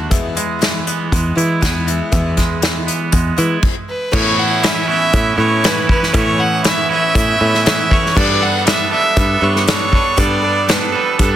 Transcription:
Already playing: picked electric bass D#2, clean electric guitar D3 A3 D4 F#4, twelve-string acoustic guitar A3 D4 F#4
0.10 clean electric guitar E2, picked electric bass E2, twelve-string acoustic guitar B2 E3 G#3 B3 E4, reed electric piano G#4 B4 E5, kick, closed hi-hat
0.35 twelve-string acoustic guitar E3 B3 E4, clean electric guitar G#3, closed hi-hat
0.61 clean electric guitar E3, twelve-string acoustic guitar G#3 B3 E4, snare, closed hi-hat
0.87 clean electric guitar B3, closed hi-hat
1.12 picked electric bass E2, clean electric guitar G#3, kick, closed hi-hat
1.37 picked electric bass E3, twelve-string acoustic guitar E3 G#3 B3, clean electric guitar E4, closed hi-hat
1.61 picked electric bass E2, twelve-string acoustic guitar E3 G#3 E4, clean electric guitar B3, kick, snare, closed hi-hat
1.86 clean electric guitar E3, twelve-string acoustic guitar G#3 B3 E4, closed hi-hat
2.11 clean electric guitar E2, picked electric bass E2, twelve-string acoustic guitar B2 E3 G#3 B3 E4, reed electric piano G#4 B4 E5, kick, closed hi-hat
2.37 twelve-string acoustic guitar E3 B3 E4, clean electric guitar G#3, kick, snare, closed hi-hat
2.62 clean electric guitar E3, twelve-string acoustic guitar G#3 B3, snare, closed hi-hat
2.66 twelve-string acoustic guitar E4
2.87 clean electric guitar B3, closed hi-hat
3.12 picked electric bass E2, clean electric guitar G#3, kick, closed hi-hat
3.38 picked electric bass E3, twelve-string acoustic guitar E3 G#3 B3, clean electric guitar E4, closed hi-hat
3.63 kick, crash
3.89 fiddle B4
4.12 clean electric guitar A2 E3 B3 C#4 E4, picked electric bass A2, reed electric piano A4 B4 C#5, fiddle C#5, kick, crash
4.37 clean electric guitar B3 C#4 E4, fiddle F#5
4.62 clean electric guitar E3 B3 C#4 E4, fiddle E5, snare, closed hi-hat
4.87 clean electric guitar A2 E3 B3 C#4 E4, fiddle E5
5.12 picked electric bass A2, clean electric guitar E3 B3 C#4 E4, kick, closed hi-hat
5.37 picked electric bass A2, clean electric guitar A2 E3 B3 C#4 E4, fiddle C#5
5.63 clean electric guitar E3 B3 C#4 E4, fiddle B4, snare, closed hi-hat
5.87 clean electric guitar B3 C#4 E4, kick
5.91 fiddle B4
6.03 snare
6.12 clean electric guitar A2 E3 B3 C#4 E4, picked electric bass A2, reed electric piano A4 B4 C#5, kick, closed hi-hat
6.16 fiddle C#5
6.38 clean electric guitar B3 C#4 E4, fiddle F#5
6.63 clean electric guitar E3 B3 C#4 E4, fiddle E5, snare, closed hi-hat
6.89 clean electric guitar A2 E3 B3 C#4 E4, fiddle E5
7.14 picked electric bass A2, clean electric guitar E3 C#4 E4, kick, closed hi-hat
7.39 picked electric bass A2, clean electric guitar A2 E3 B3 C#4 E4
7.54 snare
7.65 clean electric guitar E3 B3 C#4 E4, snare, closed hi-hat
7.90 clean electric guitar B3 C#4 E4, reed electric piano A4 B4 C#5, fiddle C#5, kick
8.06 snare
8.16 picked electric bass G2, clean electric guitar G3 B3 D4 A4, reed electric piano G4 A4 B4, fiddle D5, kick, crash
8.41 clean electric guitar B3 D4 A4, fiddle F#5
8.65 clean electric guitar G3 B3 D4 A4, fiddle E5, snare, closed hi-hat
8.91 clean electric guitar G3 B3 D4 A4, fiddle E5
9.16 picked electric bass G2, clean electric guitar G3 B3 D4 A4, kick, closed hi-hat
9.41 picked electric bass G2, clean electric guitar G3 B3 D4 A4, fiddle C#5
9.56 snare
9.66 clean electric guitar G3 B3 D4 A4, fiddle C#5, snare, closed hi-hat
9.92 clean electric guitar B3 D4 A4, kick
10.17 picked electric bass G2, clean electric guitar G3 B3 D4 A4, reed electric piano G4 A4 B4, fiddle D5, kick, closed hi-hat
10.42 clean electric guitar B3 D4 A4
10.67 clean electric guitar G3 B3 D4 A4, fiddle B4, snare, closed hi-hat
10.92 clean electric guitar G3 B3 D4 A4
11.18 picked electric bass G2, clean electric guitar G3 B3 D4 A4, fiddle A4, kick, closed hi-hat

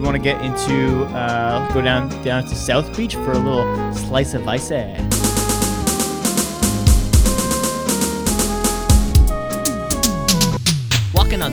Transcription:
0.04 upright bass A#1, nylon-string guitar A#2 G#3 D4 F4, string section A#4 G#5 D6, kick, cross-stick, closed hi-hat
0.25 upright bass A#1, flugelhorn G#4, closed hi-hat
0.46 closed hi-hat
0.51 flugelhorn G4
0.67 nylon-string guitar G#3 D4 F4, flugelhorn A#4, kick, cross-stick, closed hi-hat
0.87 upright bass F2, nylon-string guitar F3, flugelhorn G#4, kick, closed hi-hat
1.08 nylon-string guitar G#3 D4 F4, flugelhorn C4, closed hi-hat
1.28 cross-stick, closed hi-hat
1.32 flugelhorn F4
1.49 flugelhorn G#4, kick, closed hi-hat
1.69 upright bass D#2, nylon-string guitar D#3 A#3 C#4 G4, flugelhorn G4, string section C#5 G5 D#6, kick, closed hi-hat
1.90 upright bass D#2, flugelhorn C#4, closed hi-hat
2.10 nylon-string guitar A#3 C#4 G4, cross-stick, closed hi-hat
2.31 kick, closed hi-hat
2.51 upright bass A#1, nylon-string guitar A#2, kick, closed hi-hat
2.73 nylon-string guitar A#3 C#4 G4, closed hi-hat
2.93 cross-stick, closed hi-hat
3.13 nylon-string guitar B3 F#4, flugelhorn A4, kick, closed hi-hat
3.33 upright bass G#1, nylon-string guitar G#3, string section F#5 G#5 A#5, kick, cross-stick, closed hi-hat
3.54 upright bass G#1, flugelhorn B4, closed hi-hat
3.74 nylon-string guitar B3 F#4 A#4, flugelhorn G#4, closed hi-hat
3.95 kick, cross-stick, closed hi-hat
4.16 upright bass D#2, nylon-string guitar D#3, kick, closed hi-hat
4.37 nylon-string guitar B3 F#4 A#4, closed hi-hat
4.56 cross-stick, closed hi-hat
4.77 kick, closed hi-hat
4.97 upright bass G#1, nylon-string guitar G#2 C4 D#4, string section C5 G5 C6, kick, closed hi-hat
5.19 flugelhorn G#4, closed hi-hat
5.39 cross-stick, closed hi-hat
5.59 nylon-string guitar G3 C4 D#4, kick, closed hi-hat
5.80 upright bass D#2, nylon-string guitar D#3, flugelhorn G4, kick, closed hi-hat
6.01 closed hi-hat
6.21 nylon-string guitar G3 C4 D#4, flugelhorn F4, cross-stick, closed hi-hat
6.41 flugelhorn F4, kick, closed hi-hat
6.62 upright bass G#1, nylon-string guitar G#2 G3 C4 D#4, kick, cross-stick, closed hi-hat
6.83 closed hi-hat
7.03 closed hi-hat
7.23 nylon-string guitar G3 C4 D#4, flugelhorn C5, kick, cross-stick, closed hi-hat
7.44 upright bass D#2, nylon-string guitar D#3, kick, closed hi-hat
7.65 closed hi-hat
7.85 nylon-string guitar G3 C4 D#4, flugelhorn A#4, cross-stick, closed hi-hat
8.05 kick, closed hi-hat
8.25 upright bass E1, nylon-string guitar E3 G#3 C#4 F#4, string section G#4 F#5 C#6, kick, closed hi-hat
8.29 flugelhorn G#4
8.47 flugelhorn G#4, closed hi-hat
8.67 cross-stick, closed hi-hat
8.87 nylon-string guitar G#3 C#4 F#4, kick, closed hi-hat
9.08 upright bass B1, nylon-string guitar B2, kick, closed hi-hat
9.29 flugelhorn D#5, closed hi-hat
9.49 nylon-string guitar G#3 C#4 F#4, cross-stick, closed hi-hat
9.69 kick, closed hi-hat
9.90 upright bass E1, nylon-string guitar E3 G#3 C#4 F#4, kick, cross-stick, closed hi-hat
9.94 flugelhorn C#5
10.11 closed hi-hat
10.31 flugelhorn B4, closed hi-hat
10.51 nylon-string guitar G#3 C#4 F#4, flugelhorn B4, kick, cross-stick, closed hi-hat

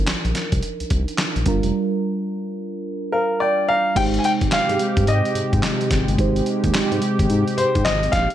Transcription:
Already playing: fm electric piano F3 D4 D#4 A#4
0.07 analog synth bass A#1, snare, clap, closed hi-hat
0.25 analog synth bass A#1, closed hi-hat
0.35 snare, closed hi-hat
0.52 analog synth bass C2, kick, closed hi-hat
0.63 closed hi-hat
0.80 analog synth bass C2, closed hi-hat
0.90 analog synth bass C2, kick, closed hi-hat
1.08 closed hi-hat
1.18 snare, clap, closed hi-hat
1.36 analog synth bass A#1, closed hi-hat
1.46 analog synth bass G1, fm electric piano G3 D4 F4 A#4, kick, closed hi-hat
1.63 analog synth bass F1, closed hi-hat
3.12 grand piano A#4, fm electric piano F5
3.40 grand piano D5, fm electric piano G5
3.69 grand piano F5, fm electric piano A#5
3.95 analog synth bass G#1, analog synth pad C3 G#3 G4, fm electric piano G#3 D#4 G4 C5, grand piano G5, kick, closed hi-hat, crash
4.14 closed hi-hat
4.19 grand piano G#5
4.24 grand piano G5, closed hi-hat
4.41 analog synth bass G#1, kick, closed hi-hat
4.52 analog synth bass G#2, grand piano F5, snare, clap, closed hi-hat
4.69 analog synth bass G#2, closed hi-hat
4.79 closed hi-hat
4.97 analog synth bass G2, kick, closed hi-hat
5.07 analog synth bass G#2, grand piano D#5, closed hi-hat
5.25 closed hi-hat
5.35 analog synth bass G#2, closed hi-hat
5.53 analog synth bass G#2, kick, closed hi-hat
5.63 snare, clap, closed hi-hat
5.81 closed hi-hat
5.91 analog synth bass G#1, kick, snare, closed hi-hat
6.08 analog synth bass G1, closed hi-hat
6.18 analog synth bass G#1, fm electric piano G#3 D#4 G4 C5, analog synth pad G4, kick, closed hi-hat
6.36 closed hi-hat
6.46 closed hi-hat
6.64 analog synth bass D#2, kick, closed hi-hat
6.74 analog synth bass G#2, snare, clap, closed hi-hat
6.92 analog synth bass G#2, closed hi-hat
7.02 closed hi-hat
7.19 analog synth bass G#1, kick, closed hi-hat
7.30 analog synth bass G#2, closed hi-hat
7.48 closed hi-hat
7.58 analog synth bass G#2, grand piano C5, closed hi-hat
7.75 analog synth bass G#2, kick, closed hi-hat
7.85 analog synth bass G#1, grand piano D#5, snare, clap, closed hi-hat
8.03 closed hi-hat
8.12 analog synth bass A#1, grand piano F5, kick, snare, closed hi-hat
8.30 closed hi-hat

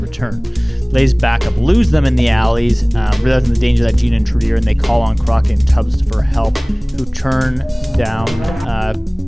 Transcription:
0.55 sub bass A#1, closed hi-hat
0.98 closed hi-hat
1.20 closed hi-hat
1.41 snare, closed hi-hat
1.75 closed hi-hat
1.84 sub bass C2, closed hi-hat
2.05 closed hi-hat
2.17 closed hi-hat
2.27 closed hi-hat
2.70 sub bass G#1, closed hi-hat
2.91 closed hi-hat
3.12 snare, closed hi-hat
3.46 closed hi-hat
3.55 sub bass A#1, closed hi-hat
3.77 closed hi-hat
3.89 closed hi-hat
3.98 sub bass A#1, closed hi-hat
4.41 closed hi-hat
4.62 closed hi-hat
4.84 snare, closed hi-hat
5.17 closed hi-hat
5.27 sub bass C2, closed hi-hat
5.48 closed hi-hat
5.60 closed hi-hat
5.70 closed hi-hat
6.12 sub bass G#1, closed hi-hat
6.34 closed hi-hat
6.55 snare, closed hi-hat
6.89 closed hi-hat
6.98 closed hi-hat
7.20 closed hi-hat
7.32 closed hi-hat
7.41 closed hi-hat, riser
7.63 shakuhachi D#5
7.84 closed hi-hat
8.05 open hi-hat
8.27 snare, closed hi-hat
8.39 shakuhachi F5
8.48 cross-stick
8.60 shakuhachi A#5, closed hi-hat

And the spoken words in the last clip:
return. Lays backup lose them in the alleys, um, realizing the danger that Gina and Trudy are in. They call on Crockett and Tubbs for help, who turn down uh,